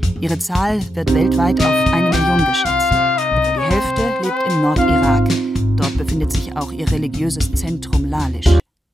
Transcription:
Already playing: G#3 D#4 G4
0.03 F2, kick, closed hi-hat
0.16 F2
0.29 snare, closed hi-hat
0.55 kick, closed hi-hat
0.69 C2
0.81 F2, closed hi-hat
1.06 C2 C4 D#4 G4, kick, closed hi-hat
1.34 closed hi-hat
1.59 C3 D#4 D#5, snare, closed hi-hat
1.86 C3, kick, closed hi-hat
2.12 C2 G4 G5, snare, closed hi-hat
2.39 kick, closed hi-hat
2.64 C2 F4 F5, snare, closed hi-hat
2.91 C3, closed hi-hat
3.18 D#4 D#5, closed hi-hat
3.31 C2
3.44 closed hi-hat
3.57 C#4 C#5
3.70 C4 C5, kick, snare, closed hi-hat
3.84 C3
3.97 kick, snare, closed hi-hat
4.22 C4 C5, closed hi-hat
4.50 snare, closed hi-hat
4.76 C#2 C4 D#4 F4 F5, kick, closed hi-hat
4.89 C#2
5.03 G#1, closed hi-hat
5.30 snare, closed hi-hat
5.55 G#1, kick, closed hi-hat
5.82 snare, closed hi-hat
5.95 C#2
6.08 kick, closed hi-hat
6.22 C#2
6.34 C#2, kick, snare, closed hi-hat
6.61 closed hi-hat
6.87 A#2, kick, closed hi-hat
7.14 C2, closed hi-hat
7.40 C#2, kick, closed hi-hat
7.53 C#2
7.66 C2, closed hi-hat
7.93 C#2, kick, closed hi-hat
8.18 D#2, snare, closed hi-hat
8.46 D#2 G3 C#4 F4, kick, closed hi-hat

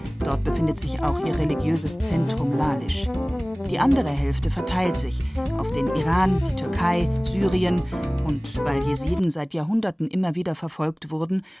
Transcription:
0.04 A1, kick, snare, ride
0.20 F3 A3 B3 E4 G4, kick, ride
0.30 G1, kick, hi-hat pedal, ride
0.47 F3 A3 B3 E4 F4 G4
0.56 A1 E4, kick, ride
0.74 G3
0.81 B1, kick, hi-hat pedal, ride
0.86 C4
0.97 E4, ride
1.07 D2, kick, ride
1.12 F4
1.20 F3 A3 C4 D4 G4 A4, muted upright bass stroke
1.29 C2 F4, kick, hi-hat pedal, ride
1.38 E4
1.48 F3 G3 B3 C4 D4 G4, muted upright bass stroke
1.59 G2 B3
1.74 D3, snare
1.85 F2 F3, snare, hi-hat pedal
2.00 A3, kick, crash
2.11 C3 E3 G3 B3 C4 G4, kick
2.26 A3, snare
2.37 B2 B3, kick, hi-hat pedal, ride
2.52 E3 G3 A3 C4 C#4 G4
2.62 A2 C#4, kick, ride
2.80 E3
2.88 E2, kick, hi-hat pedal, ride
2.92 G3
3.03 B3, muted upright bass stroke, kick, ride
3.14 D2 F3 A3 C4 D4 A4, ride
3.29 B3, kick
3.39 F2 A3, hi-hat pedal, ride
3.55 G3, ride
3.65 C#2 F3, kick, ride
3.91 D#2 F3 B3 C#4 D#4 G4, kick, hi-hat pedal, ride
4.06 snare, ride
4.17 C2, kick, ride
4.42 G1, kick, hi-hat pedal, ride
4.58 G3 B3 C4 E4 B4, ride
4.68 A1, kick, ride
4.83 G3 B3 C4 E4 B4, muted upright bass stroke
4.94 B1, kick, hi-hat pedal, ride
5.20 D2, kick, ride
5.35 C4, kick, ride
5.45 A1 E4, hi-hat pedal, ride
5.62 A4
5.71 G1 B4, high tom
5.87 F3 G3 B3 D4 G4 C5, high tom
5.97 B1 A4, snare, hi-hat pedal
6.12 F#4, kick, crash
6.22 C2, kick
6.27 G4
6.38 E4, kick
6.48 G2 C4, hi-hat pedal, ride
6.64 E3 G3 B3 C4 G4, ride
6.74 E2, kick, ride
6.78 A3
6.83 snare
6.92 snare
7.00 C2, kick, hi-hat pedal, ride
7.16 ride
7.26 B1, kick, ride
7.41 F3 A3 B3 D4 A4, snare
7.52 A1, kick, hi-hat pedal, ride
7.67 F3 A#3 C4 D4 G#4, ride
7.77 A#1, kick, ride
7.92 F3 A#3 C4 D4 E4
8.02 C2, kick, hi-hat pedal, ride
8.18 ride
8.28 A1, kick, ride
8.44 snare
8.54 B1 G3 B3 C4 D4 A4 B4, kick, hi-hat pedal, ride
8.71 G#4
8.80 C2, kick, ride
8.84 A4
8.95 C4, muted upright bass stroke, ride
9.06 D2, kick, hi-hat pedal, ride
9.10 E4
9.15 snare

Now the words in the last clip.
Dort befindet sich auch ihr religiöses Zentrum Lalisch. Die andere Hälfte verteilt sich auf den Iran, die Türkei, Syrien und weil Jesiden seit Jahrhunderten immer wieder verfolgt wurden,